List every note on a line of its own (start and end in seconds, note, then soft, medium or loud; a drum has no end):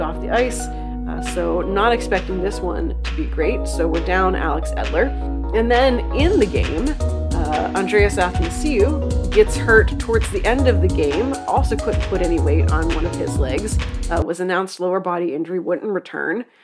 0.00 2.59 G#1 medium
0.00 2.61 B3 medium
0.00 0.11 C#4 medium
0.00 6.20 A#4 medium
0.00 3.28 F#5 medium
0.15 0.35 B3 medium
0.15 0.35 D#4 medium
0.15 0.35 F#4 medium
0.15 0.35 A#4 medium
0.37 1.60 B3 medium
0.37 1.60 D#4 medium
0.37 1.60 F#4 medium
0.37 1.60 A#4 medium
0.37 clap loud
0.60 1.15 F#5 medium
1.18 1.28 F#5 medium
1.27 clap loud
1.63 1.82 B3 medium
1.63 1.82 D#4 medium
1.63 1.82 F#4 medium
1.63 1.82 A#4 medium
1.63 1.68 C#5 medium
1.72 1.80 C#5 medium
1.85 1.92 B3 medium
1.85 1.92 D#4 medium
1.85 1.92 F#4 medium
1.85 1.92 G#4 medium
1.85 1.91 B4 medium
1.94 2.08 B3 medium
1.94 2.08 D#4 medium
1.94 2.08 F#4 medium
1.94 2.08 A#4 medium
1.94 2.03 B4 medium
2.16 clap loud
2.30 2.37 B3 medium
2.30 2.37 D#4 medium
2.30 2.37 F#4 medium
2.30 2.37 A#4 medium
2.39 2.51 B3 medium
2.39 2.50 D#4 medium
2.39 2.51 F#4 medium
2.39 2.51 A#4 medium
2.52 2.60 B3 medium
2.52 2.60 D#4 medium
2.52 2.60 F#4 medium
2.52 2.60 B4 loud
2.61 6.18 A#1 medium
2.61 7.25 C#4 medium
2.73 7.05 G#5 medium
3.06 clap loud
3.42 3.49 C#4 medium
3.42 3.49 E4 medium
3.42 3.49 G#4 medium
3.42 3.49 A#4 medium
3.42 3.48 D#5 medium
3.51 3.65 C#4 medium
3.51 3.65 E4 medium
3.51 3.65 G#4 medium
3.51 3.65 A#4 medium
3.51 3.60 D#5 medium
3.73 3.94 C#4 medium
3.73 3.94 E4 medium
3.73 3.93 G#4 medium
3.73 3.94 A#4 medium
3.95 5.18 C#4 medium
3.95 5.18 E4 medium
3.95 5.18 G#4 medium
3.95 5.18 A#4 medium
3.95 clap loud
4.18 4.74 F#5 medium
4.63 4.77 D#5 medium
4.85 clap loud
4.99 5.04 F#5 medium
5.07 5.16 F#5 medium
5.21 5.40 C#4 medium
5.21 5.40 E4 medium
5.21 5.40 G#4 medium
5.21 5.40 A#4 medium
5.44 5.50 C#4 medium
5.44 5.50 E4 medium
5.44 5.50 G#4 medium
5.44 5.50 A#4 medium
5.52 5.66 C#4 medium
5.52 5.66 E4 medium
5.52 5.66 G#4 medium
5.52 5.66 A#4 medium
5.75 clap loud
5.88 5.95 C#4 medium
5.88 5.95 E4 medium
5.88 5.95 G#4 medium
5.88 5.95 A#4 medium
5.97 6.09 C#4 medium
5.97 6.09 E4 medium
5.97 6.09 G#4 medium
5.97 6.09 A#4 medium
6.11 6.18 C#4 medium
6.11 6.18 E4 medium
6.11 6.18 G#4 medium
6.11 6.18 C#5 loud
6.19 6.31 G#1 loud
6.19 6.87 B3 loud
6.19 9.78 B3 medium
6.19 6.87 D#4 medium
6.19 6.87 F#4 medium
6.19 6.87 A#4 loud
6.19 kick loud
6.19 crash loud
6.19 maracas soft
6.33 10.60 F#5 medium
6.33 closed hi-hat medium
6.33 high conga medium
6.42 finger snap medium
6.42 open hi-hat loud
6.42 maracas medium
6.55 6.63 G#1 loud
6.55 14.22 A#4 medium
6.55 kick loud
6.55 closed hi-hat medium
6.55 maracas soft
6.64 clap loud
6.64 maracas soft
6.78 6.96 D#1 medium
6.78 closed hi-hat medium
6.86 open hi-hat loud
6.86 maracas medium
7.00 7.29 D#2 loud
7.00 7.08 B3 medium
7.00 7.08 D#4 medium
7.00 7.08 F#4 medium
7.00 7.08 A#4 medium
7.00 7.06 D#5 medium
7.00 closed hi-hat medium
7.00 maracas medium
7.09 7.23 B3 medium
7.09 7.23 D#4 medium
7.09 7.23 F#4 medium
7.09 7.23 A#4 medium
7.09 7.18 D#5 medium
7.09 maracas soft
7.31 7.43 F#1 medium
7.31 7.52 B3 medium
7.31 7.52 D#4 medium
7.31 7.52 F#4 medium
7.31 7.52 A#4 medium
7.31 kick medium
7.31 open hi-hat loud
7.31 high conga medium
7.31 maracas medium
7.45 closed hi-hat medium
7.45 maracas medium
7.54 8.76 B3 medium
7.54 8.76 D#4 medium
7.54 8.76 F#4 medium
7.54 8.76 A#4 loud
7.54 clap loud
7.54 maracas soft
7.76 8.32 F#5 medium
7.76 open hi-hat loud
7.76 maracas loud
7.89 closed hi-hat medium
7.89 maracas medium
7.98 8.10 G#1 loud
7.98 kick loud
7.98 maracas soft
8.12 closed hi-hat medium
8.12 high conga medium
8.21 finger snap medium
8.21 open hi-hat loud
8.21 maracas loud
8.35 8.42 G#1 loud
8.35 8.45 F#5 medium
8.35 kick loud
8.35 clap medium
8.35 closed hi-hat medium
8.35 maracas medium
8.43 clap loud
8.43 maracas soft
8.57 8.76 D#1 medium
8.57 closed hi-hat soft
8.66 open hi-hat loud
8.66 maracas medium
8.79 9.09 D#2 loud
8.79 8.99 B3 medium
8.79 8.99 D#4 medium
8.79 8.99 F#4 medium
8.79 8.99 A#4 medium
8.79 8.85 C#5 medium
8.79 closed hi-hat medium
8.79 maracas medium
8.88 8.97 C#5 medium
8.88 maracas soft
9.02 9.08 B3 medium
9.02 9.08 D#4 medium
9.02 9.08 F#4 medium
9.02 9.08 G#4 medium
9.02 9.07 B4 loud
9.10 9.24 B3 medium
9.10 9.24 D#4 medium
9.10 9.24 F#4 medium
9.10 9.24 A#4 medium
9.10 9.19 B4 medium
9.10 kick loud
9.10 open hi-hat loud
9.10 maracas medium
9.24 9.46 D#1 loud
9.24 closed hi-hat medium
9.24 maracas medium
9.33 clap loud
9.33 maracas soft
9.47 9.54 F#1 medium
9.47 9.53 B3 medium
9.47 9.53 D#4 medium
9.47 9.53 F#4 medium
9.47 9.53 A#4 loud
9.55 9.67 G#2 loud
9.55 9.67 B3 medium
9.55 9.67 D#4 medium
9.55 9.67 F#4 medium
9.55 9.67 A#4 medium
9.55 open hi-hat loud
9.55 high conga medium
9.55 maracas loud
9.69 9.77 F#1 loud
9.69 9.77 B3 loud
9.69 9.77 D#4 medium
9.69 9.77 F#4 medium
9.69 9.77 B4 loud
9.69 closed hi-hat medium
9.69 high conga medium
9.69 maracas medium
9.77 9.89 A#1 loud
9.77 14.00 C#4 medium
9.77 kick loud
9.77 maracas soft
9.90 14.22 G#5 medium
9.90 closed hi-hat soft
9.90 high conga medium
10.00 finger snap medium
10.00 open hi-hat loud
10.00 maracas loud
10.13 10.21 A#1 medium
10.13 kick loud
10.13 closed hi-hat medium
10.13 maracas medium
10.22 clap loud
10.22 maracas soft
10.36 10.55 E1 medium
10.36 closed hi-hat medium
10.45 open hi-hat loud
10.45 maracas medium
10.58 10.88 E2 loud
10.58 10.66 C#4 medium
10.58 10.66 E4 medium
10.58 10.66 G#4 medium
10.58 10.66 A#4 medium
10.58 10.64 D#5 medium
10.58 closed hi-hat medium
10.58 maracas medium
10.67 10.81 C#4 medium
10.67 10.81 E4 medium
10.67 10.81 G#4 medium
10.67 10.81 A#4 medium
10.67 10.76 D#5 medium
10.67 maracas soft
10.89 11.01 G#1 loud
10.89 11.10 C#4 medium
10.89 11.10 E4 medium
10.89 11.10 G#4 medium
10.89 11.10 A#4 medium
10.89 kick medium
10.89 open hi-hat loud
10.89 high conga medium
10.89 maracas medium
11.03 closed hi-hat medium
11.03 maracas medium
11.12 12.34 C#4 loud
11.12 12.34 E4 medium
11.12 12.34 G#4 medium
11.12 12.34 A#4 loud
11.12 clap loud
11.12 maracas soft
11.34 11.90 F#5 medium
11.34 open hi-hat loud
11.34 maracas loud
11.48 closed hi-hat medium
11.48 maracas medium
11.57 11.69 A#1 loud
11.57 kick loud
11.57 maracas soft
11.70 closed hi-hat medium
11.70 high conga medium
11.78 11.94 D#5 medium
11.78 finger snap medium
11.78 open hi-hat loud
11.78 maracas loud
11.93 12.00 A#1 loud
11.93 kick loud
11.93 clap medium
11.93 closed hi-hat medium
11.93 maracas soft
12.02 clap loud
12.02 maracas soft
12.15 12.34 E1 medium
12.15 12.21 F#5 medium
12.15 closed hi-hat medium
12.24 12.33 F#5 medium
12.24 open hi-hat loud
12.24 maracas loud
12.38 12.67 E2 loud
12.38 12.57 C#4 medium
12.38 12.57 E4 medium
12.38 12.57 G#4 medium
12.38 12.57 A#4 medium
12.38 closed hi-hat medium
12.38 maracas medium
12.47 maracas soft
12.60 12.67 C#4 medium
12.60 12.67 E4 medium
12.60 12.67 G#4 medium
12.60 12.67 A#4 medium
12.69 kick loud
12.69 open hi-hat loud
12.69 maracas loud
12.82 13.04 E1 loud
12.82 12.91 C#4 medium
12.82 12.91 E4 medium
12.82 12.91 G#4 medium
12.82 12.91 A#4 loud
12.82 closed hi-hat medium
12.82 maracas medium
12.91 clap loud
12.91 maracas soft
13.05 13.23 A#2 medium
13.05 13.24 C#4 medium
13.05 13.24 E4 medium
13.05 13.24 G#4 medium
13.05 13.24 A#4 loud
13.13 open hi-hat loud
13.13 high conga medium
13.13 maracas loud
13.27 13.35 A#2 loud
13.27 14.13 B3 medium
13.27 14.13 D#4 medium
13.27 14.13 F#4 medium
13.27 14.13 B4 loud
13.27 closed hi-hat medium
13.27 high conga medium
13.27 maracas medium
13.36 13.48 G#1 loud
13.36 14.22 B3 medium
13.36 kick loud
13.36 maracas soft
13.49 closed hi-hat medium
13.49 high conga medium
13.58 finger snap medium
13.58 open hi-hat loud
13.58 maracas loud
13.71 13.79 G#1 medium
13.71 kick loud
13.71 closed hi-hat medium
13.71 maracas medium
13.80 clap loud
13.80 maracas soft
13.91 14.13 D#1 medium
13.91 14.22 F#5 medium
13.91 closed hi-hat medium
14.03 open hi-hat loud
14.03 maracas loud
14.16 14.22 D#2 loud
14.16 14.22 B3 medium
14.16 14.22 D#4 medium
14.16 14.22 F#4 medium
14.16 14.22 A#4 medium
14.16 14.22 D#5 medium
14.16 closed hi-hat medium
14.16 maracas soft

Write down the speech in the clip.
off the ice. Uh, so, not expecting this one to be great. So, we're down Alex Edler. And then in the game, uh, Andreas Athanasiou gets hurt towards the end of the game, also couldn't put any weight on one of his legs, uh, was announced lower body injury, wouldn't return.